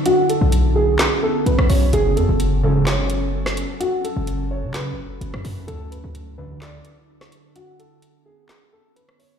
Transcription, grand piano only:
X:1
M:4/4
L:1/8
Q:1/4=128
K:F#m
V:1 name="Grand piano"
F A2 G2 A B c | G A2 A c4 | F A2 c B4 | A B2 B d4 |
F A2 G2 A B c |]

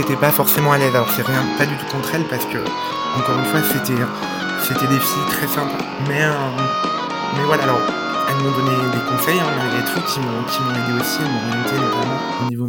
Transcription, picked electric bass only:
X:1
M:4/4
L:1/16
Q:1/4=115
K:F#
V:1 name="Picked electric bass" clef=bass
G,,,2 z C,,2 B,,,2 z E,,, z D,,3 G,,,2 D,,- | D,, z C,, z E,,,3 D,, z G,,3 E,,,2 G,,, z | G,,,2 z A,,,2 A,,,2 z D,, z C,,3 G,,,2 C,,- | C,, z A,,, z D,,3 C,, z G,,3 D,,2 G,,, z |
G,,,2 z A,,,2 A,,,2 z D,, z C,,3 G,,,2 C,,- | C,, z A,,, z D,,3 C,, z G,,3 D,,2 G,,, z |]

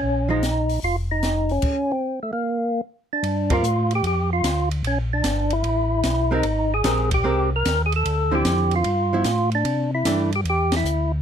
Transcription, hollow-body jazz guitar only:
X:1
M:4/4
L:1/8
Q:"Swing" 1/4=150
K:Cm
V:1 name="Hollow-body jazz guitar"
z [F,A,E] z6 | z8 | [K:Gm] z [G,CFB] z6 | z6 z [_A,CGB] |
z2 [_A,CGB] z [A,CGB] z3 | z [D,F,C=E]3 z [F,=B,E] z2 | z2 [=E,A,D] z4 z |]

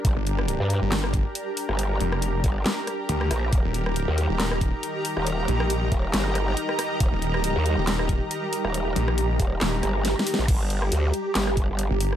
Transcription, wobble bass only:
X:1
M:4/4
L:1/16
Q:"Swing 16ths" 1/4=138
K:Gm
V:1 name="Wobble bass" clef=bass
G,,, z4 G,,2 z8 G,,,- | G,,,2 z4 G,,,2 z6 B,,,2 | E,,, z4 E,,2 z8 E,,,- | E,,,2 z4 E,,,2 G,,,4 z4 |
E,,, z4 E,,2 z8 E,,,- | E,,,2 z4 E,,,2 z2 G,,,3 z2 B,,, | G,,,4 D,,2 z2 G,,,3 G,,,2 z3 |]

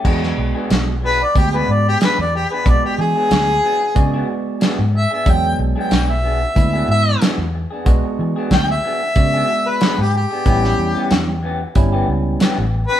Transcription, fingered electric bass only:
X:1
M:4/4
L:1/16
Q:"Swing 16ths" 1/4=92
K:Emix
V:1 name="Fingered electric bass" clef=bass
E,,2 B,,, z B,,,4 D,,2 G,,2 z E,,2 z | B,,, z E, z D,,2 z2 C,2 z3 G,,2 z | E,,2 B,,, z B,,,4 D,,2 G,,2 z E,,2 z | B,,, z E, z D,,2 z2 C,2 z3 G,,2 z |
A,,,2 E,, z E,,4 =G,,,2 C,,2 z A,,,2 z |]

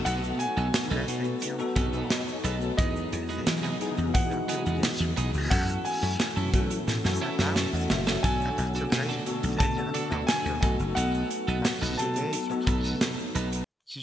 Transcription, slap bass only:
X:1
M:4/4
L:1/16
Q:1/4=88
K:Bmix
V:1 name="Slap bass" clef=bass
B,,,2 z B,,, z B,,, B,,2 z2 B,,,2 z2 B,,,2 | E,,2 E,,2 E,2 z E,, E,2 z E,, z E,, B,,, C,, | F,,2 z F,, z F,, F,2 A,, F,, z F,,2 E,, F,,,2 | B,,,2 B,,,2 B,,2 z B,,, B,,2 z =D,, z D,, B,,, F,,, |
B,,,2 z B,,, z B,,, B,,2 z2 B,,,2 z2 B,,,2 |]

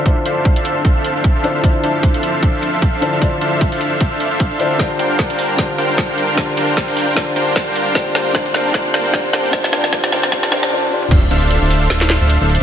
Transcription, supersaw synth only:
X:1
M:4/4
L:1/16
Q:"Swing 16ths" 1/4=152
K:Dm
V:1 name="Supersaw synth"
[DAcef] z [DAcef]3 [DAcef]3 [DAcef]3 [DAcef]2 [DAcef]2 [DAcef] | [DAcef] z [DAcef]3 [DAcef]3 [DAcef]3 [DAcef]2 [DAcef]2 [DAcef] | [DAcf] z [DAcef]3 [DAcef]3 [DAcef]3 [DAcef]2 [DAcef]2 [DAcef] | [DBcfg] z [DBcfg]3 [DBcfg]3 [DBcfg] z [DBcfg]3 [DBcfg]3 |
[DBcfg] z [DBcfg]3 [DBcfg]3 [DBc] z [DBcfg]3 [DBcfg]3 | z2 [DBcfg]2 [DB] z [DBcfg]2 [DBcfg] z [DBcfg]2 [DBcfg] z [DBcfg]2 | D z [DBcfg] z [DBcfg] z [DBcfg] z [DBcfg] z [DBcfg] z4 z | [DAcef] z [DAcef]3 [DAcef]3 [DAcef]3 [DAcef]2 [DAcef]2 z |]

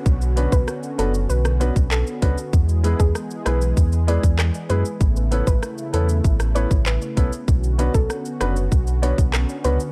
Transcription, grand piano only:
X:1
M:4/4
L:1/8
Q:1/4=97
K:Bdor
V:1 name="Grand piano"
z [B,CDFB] z [B,CDFB] z [B,CDFB] z [B,CDFB] | z [G,B,EGB] z [G,B,EGB] z [G,B,EGB] z [G,B,EGB] | z [B,CEAB] z [B,CEAB] z [B,CEAB] z [B,CEAB] | z [B,CDFB] z [B,CDFB] z [B,CDFB] z [B,CDFB] |]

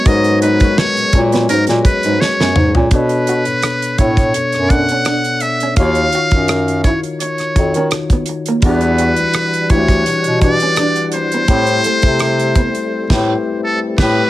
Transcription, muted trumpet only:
X:1
M:4/4
L:1/16
Q:"Swing 16ths" 1/4=84
K:Bmix
V:1 name="Muted trumpet"
d2 B2 c2 z2 ^A2 B2 c3 z | B6 c4 f4 e2 | ^e6 c2 c4 z4 | B6 c4 =d4 ^B2- |
^B12 A2 =B2 |]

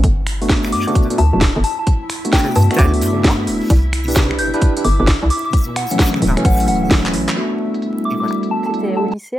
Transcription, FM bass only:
X:1
M:4/4
L:1/16
Q:"Swing 16ths" 1/4=131
K:G
V:1 name="FM bass" clef=bass
G,,,6 G,, z3 D,, D,,,2 G,,, z2 | z6 G,, z D,,2 G,,4 D,,, z | C,,6 G,,, z3 G,,, G,,,2 C,, z2 | z6 D,,, z A,,,2 D,,,4 A,,, z |
z16 |]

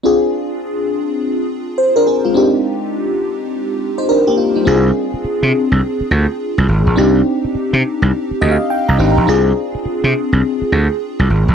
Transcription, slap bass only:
X:1
M:4/4
L:1/16
Q:"Swing 16ths" 1/4=104
K:Bbmix
V:1 name="Slap bass" clef=bass
z16 | z16 | C,,2 z3 C, z C,, z2 D,, z2 C,, A,,, B,,, | C,,2 z3 C, z C,, z2 D,, z2 C,, A,,, B,,, |
C,,2 z3 C, z C,, z2 D,, z2 C,, A,,, B,,, |]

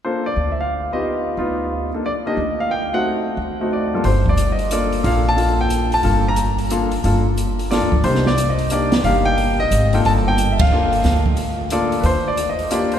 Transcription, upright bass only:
X:1
M:3/4
L:1/8
Q:"Swing" 1/4=180
K:Gm
V:1 name="Upright bass" clef=bass
z2 D,,3 z | z2 D,,3 z | z2 D,,3 z | z2 D,,3 z |
G,,,6 | B,,,6 | G,,,6 | G,,,4- (3G,,, D,, G,, |
C,,6 | G,,,4 _A,,,2 | G,,,4 ^F,,,2 | D,,6 |
E,,6 |]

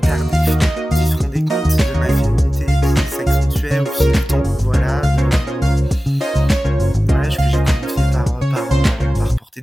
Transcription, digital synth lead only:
X:1
M:4/4
L:1/16
Q:1/4=102
K:Bbm
V:1 name="Digital synth lead"
z2 f z e2 f z3 e2 d3 z | z2 f z e2 f z2 d z B2 z3 | z2 f z e2 f z3 e2 d3 z | z2 f z e2 f z2 d z c2 z3 |]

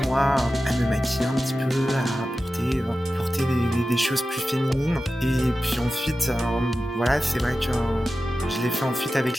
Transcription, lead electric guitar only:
X:1
M:7/8
L:1/8
Q:1/4=90
K:F
V:1 name="Lead electric guitar"
e4- e F2 | A3 G F G A | B c A B2 F2 | A3 G F G A |]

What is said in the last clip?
moi à me maquiller un petit peu, à porter porter des, des, choses plus féminines. Et puis ensuite, voilà, c'est vrai que je l'ai fait ensuite avec